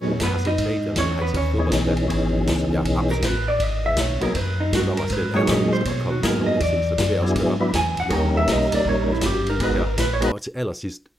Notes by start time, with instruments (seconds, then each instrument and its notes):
Already playing: tonewheel organ A#2 F#3 A#3 B3 D#4 G#4
0.20 tonewheel organ F#2, hollow-body jazz guitar B4, kick, snare, hi-hat pedal, ride
0.24 hollow-body jazz guitar B3
0.45 hollow-body jazz guitar D#4 D#5, ride
0.58 tonewheel organ G#2, kick, ride
0.96 tonewheel organ E2, hollow-body jazz guitar C#4 C#5, kick, snare, hi-hat pedal, ride
1.22 hollow-body jazz guitar B3 B4
1.34 tonewheel organ D#2, hollow-body jazz guitar C#4 C#5, kick, ride
1.59 tonewheel organ E3 B3 C#4 D#4 G#4
1.72 tonewheel organ B1, kick, snare, hi-hat pedal, ride
1.97 ride
2.08 tonewheel organ G#1 E3 B3 C#4 D#4 G#4, kick, ride
2.47 tonewheel organ C#2, kick, snare, hi-hat pedal, ride
2.85 tonewheel organ B1, kick, ride
3.11 hollow-body jazz guitar A#4
3.22 tonewheel organ A1, hollow-body jazz guitar B4, kick, snare, hi-hat pedal, ride
3.48 hollow-body jazz guitar D5
3.60 tonewheel organ G#1, hollow-body jazz guitar D#5, kick, ride
3.86 hollow-body jazz guitar E5
3.97 tonewheel organ B1, hollow-body jazz guitar C#5, kick, snare, hi-hat pedal, ride
4.21 tonewheel organ B1 F#3 A#3 B3 D#4 G#4, hollow-body jazz guitar A#4, ride
4.35 tonewheel organ F#2, hollow-body jazz guitar B4, kick, ride
4.60 hollow-body jazz guitar D#4
4.72 tonewheel organ G2, hollow-body jazz guitar F#4, kick, snare, hi-hat pedal, ride
4.97 hollow-body jazz guitar A#4, ride
5.10 tonewheel organ G#2, hollow-body jazz guitar B4, kick, ride
5.34 tonewheel organ F#3 G#3 A#3 D#4 G#4, hollow-body jazz guitar C#5
5.47 tonewheel organ A#2, hollow-body jazz guitar D#5, kick, snare, hi-hat pedal, ride
5.73 hollow-body jazz guitar C5
5.85 tonewheel organ B2, hollow-body jazz guitar C#5, kick, ride
6.10 hollow-body jazz guitar F#4
6.23 tonewheel organ G#2 F#3 A#3 B3 D#4 G#4, hollow-body jazz guitar A#4, kick, snare, hi-hat pedal, ride
6.46 hollow-body jazz guitar D#5
6.60 tonewheel organ E2, hollow-body jazz guitar D5, kick, ride
6.98 tonewheel organ F#2, kick, snare, hi-hat pedal, ride
7.22 tonewheel organ F#3 B3 D4 E4 G#4
7.36 tonewheel organ G#2, kick, ride
7.60 tonewheel organ F#3 B3 D4 E4 B4
7.73 tonewheel organ E2, hollow-body jazz guitar G#5, kick, snare, hi-hat pedal, ride
7.97 tonewheel organ E2, hollow-body jazz guitar F#5, ride
8.09 tonewheel organ D#2 G3 A#3 C#4 D#4 A#4, hollow-body jazz guitar G5, kick, ride
8.37 hollow-body jazz guitar E5
8.48 tonewheel organ B1, kick, snare, hi-hat pedal, ride
8.52 hollow-body jazz guitar D#5
8.72 tonewheel organ B1, hollow-body jazz guitar D5, ride
8.85 tonewheel organ A#1, hollow-body jazz guitar C#5, kick
9.12 hollow-body jazz guitar E4
9.21 tonewheel organ G1, kick, snare, hi-hat pedal, ride
9.26 hollow-body jazz guitar G4
9.47 hollow-body jazz guitar A#4, ride
9.60 tonewheel organ G#1 G#3 B3 D#4 F#4 A#4, hollow-body jazz guitar B4, kick, ride
9.87 hollow-body jazz guitar A#4
9.97 tonewheel organ A#1, hollow-body jazz guitar B4, kick, snare, hi-hat pedal, ride
10.14 hollow-body jazz guitar C#5
10.20 tonewheel organ G#3 B3 D#4 F#4 A#4, ride
10.26 hollow-body jazz guitar B4